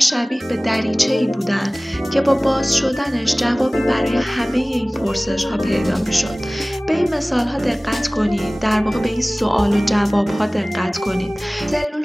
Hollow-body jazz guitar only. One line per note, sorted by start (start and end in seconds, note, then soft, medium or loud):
5.72 5.91 D#3 medium
5.72 5.91 A3 medium
5.72 5.91 C4 medium
6.06 6.56 D#3 soft
6.06 6.56 A3 medium
6.06 6.56 C4 medium
6.92 7.04 F3 medium
6.92 7.04 G#3 medium
6.92 7.04 D4 medium
7.58 7.70 F3 medium
7.58 7.70 G#3 medium
7.58 7.71 D4 medium
8.38 8.56 D#3 soft
8.38 8.57 A3 medium
8.38 8.57 C4 medium
8.91 9.03 D#3 medium
8.91 9.04 A3 medium
8.91 9.04 C4 medium
9.71 9.89 G3 medium
9.71 9.90 A#3 medium
9.71 9.91 D#4 medium
10.26 10.37 D#3 medium
10.26 10.37 A3 medium
10.26 10.38 C4 medium
11.60 11.71 F3 medium
11.60 11.71 G#3 medium
11.60 11.71 D4 medium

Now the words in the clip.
شبیه به دریچه ای بودن که با باز شدنش جوابی برای همه این پرسش ها پیدا می‌شد. به این مثال ها دقت کنید در واقع به این سوال و جواب ها دقت کنید. سلول